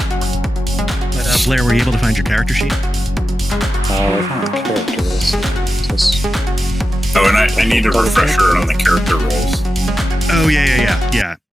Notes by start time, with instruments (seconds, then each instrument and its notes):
Already playing: synth drone F#3 C#4
0.10 sub bass F#1, synth arpeggio sound F#4, closed hi-hat
0.21 sub bass F#1, open hi-hat
0.33 sub bass F#1, closed hi-hat
0.44 synth arpeggio sound F#3, kick, closed hi-hat
0.56 synth arpeggio sound F#3, closed hi-hat
0.67 sub bass F#1, open hi-hat
0.79 sub bass F#1, synth arpeggio sound G#3, closed hi-hat
0.89 synth arpeggio sound C#4, kick, clap, closed hi-hat
1.01 sub bass F#1, synth arpeggio sound F#4, closed hi-hat
1.12 sub bass F#1, open hi-hat
1.24 sub bass F#1, closed hi-hat
1.35 synth arpeggio sound F#3, kick, closed hi-hat
1.47 synth arpeggio sound F#3, closed hi-hat
1.58 sub bass F#1, open hi-hat
1.70 sub bass F#1, synth arpeggio sound G#3, closed hi-hat
1.80 synth arpeggio sound C#4, kick, clap, closed hi-hat
1.92 sub bass F#1, synth arpeggio sound F#4, closed hi-hat
2.03 sub bass F#1, open hi-hat
2.15 sub bass F#1, closed hi-hat
2.26 synth arpeggio sound F#3, kick, closed hi-hat
2.38 synth arpeggio sound F#3, closed hi-hat
2.49 sub bass F#1, open hi-hat
2.60 sub bass F#1, synth arpeggio sound G#3, closed hi-hat
2.71 synth arpeggio sound C#4, kick, clap, closed hi-hat
2.83 sub bass F#1, synth arpeggio sound F#4, closed hi-hat
2.94 sub bass F#1, open hi-hat
3.06 sub bass F#1, closed hi-hat
3.17 synth arpeggio sound F#3, kick, closed hi-hat, noise sweep
3.29 synth arpeggio sound F#3, closed hi-hat
3.39 sub bass F#1, open hi-hat
3.51 sub bass F#1, synth arpeggio sound G#3, clap, closed hi-hat
3.62 synth arpeggio sound C#4, kick, clap, closed hi-hat
3.74 sub bass F#1, synth arpeggio sound F#4, closed hi-hat
3.85 sub bass F#1, open hi-hat
3.97 sub bass F#1, closed hi-hat
4.08 synth arpeggio sound F#3
4.20 synth arpeggio sound F#3
4.42 synth arpeggio sound G#3
4.53 synth arpeggio sound C#4
4.65 synth arpeggio sound F#4, snare
4.76 snare
4.88 snare
4.99 synth drone F#3 C#4, synth arpeggio sound F#3, kick, closed hi-hat, crash, impact
5.10 synth arpeggio sound F#3, closed hi-hat
5.21 sub bass F#1, open hi-hat, ride
5.33 sub bass F#1, synth arpeggio sound G#3, closed hi-hat
5.44 synth arpeggio sound C#4, kick, clap, closed hi-hat
5.56 sub bass F#1, synth arpeggio sound F#4, closed hi-hat
5.67 sub bass F#1, open hi-hat, ride
5.79 sub bass F#1, closed hi-hat
5.90 synth arpeggio sound F#3, kick, closed hi-hat
6.01 synth arpeggio sound F#3, closed hi-hat
6.12 sub bass F#1, open hi-hat, ride
6.24 sub bass F#1, synth arpeggio sound G#3, closed hi-hat
6.35 synth arpeggio sound C#4, kick, clap, closed hi-hat
6.47 sub bass F#1, synth arpeggio sound F#4, closed hi-hat
6.58 sub bass F#1, open hi-hat, ride
6.70 sub bass F#1, closed hi-hat
6.80 synth arpeggio sound F#3, kick, closed hi-hat
6.92 synth arpeggio sound F#3, closed hi-hat
7.03 sub bass F#1, open hi-hat, ride
7.15 sub bass F#1, synth arpeggio sound G#3, closed hi-hat
7.26 synth arpeggio sound C#4, kick, clap, closed hi-hat
7.38 sub bass F#1, synth arpeggio sound F#4, closed hi-hat
7.49 sub bass F#1, open hi-hat, ride
7.61 sub bass F#1, closed hi-hat
7.71 synth arpeggio sound F#3, kick, closed hi-hat
7.83 synth arpeggio sound F#3, closed hi-hat
7.94 sub bass F#1, open hi-hat, ride
8.06 sub bass F#1, synth arpeggio sound G#3, closed hi-hat
8.17 synth arpeggio sound C#4, kick, clap, closed hi-hat
8.29 sub bass F#1, synth arpeggio sound F#4, closed hi-hat
8.39 sub bass F#1, open hi-hat, ride
8.51 sub bass F#1, closed hi-hat
8.62 synth arpeggio sound F#3, kick, closed hi-hat
8.74 synth arpeggio sound F#3, closed hi-hat
8.85 sub bass F#1, open hi-hat, ride
8.97 sub bass F#1, synth arpeggio sound G#3, closed hi-hat
9.08 synth arpeggio sound C#4, kick, clap, closed hi-hat
9.20 sub bass F#1, synth arpeggio sound F#4, closed hi-hat
9.30 sub bass F#1, open hi-hat, ride
9.42 sub bass F#1, closed hi-hat
9.53 synth arpeggio sound F#3, kick, closed hi-hat
9.65 synth arpeggio sound F#3, closed hi-hat
9.76 sub bass F#1, open hi-hat, ride
9.88 sub bass F#1, synth arpeggio sound G#3, closed hi-hat
9.99 synth arpeggio sound C#4, kick, clap, closed hi-hat
10.10 sub bass F#1, synth arpeggio sound F#4, closed hi-hat
10.21 sub bass F#1, open hi-hat, ride
10.33 sub bass F#1, closed hi-hat
10.44 synth arpeggio sound F#3, kick, closed hi-hat
10.56 synth arpeggio sound F#3, closed hi-hat
10.67 sub bass F#1, open hi-hat, ride
10.79 sub bass F#1, synth arpeggio sound G#3, closed hi-hat
10.90 synth arpeggio sound C#4, kick, clap, closed hi-hat
11.01 sub bass F#1, synth arpeggio sound F#4, closed hi-hat
11.12 sub bass F#1, open hi-hat, ride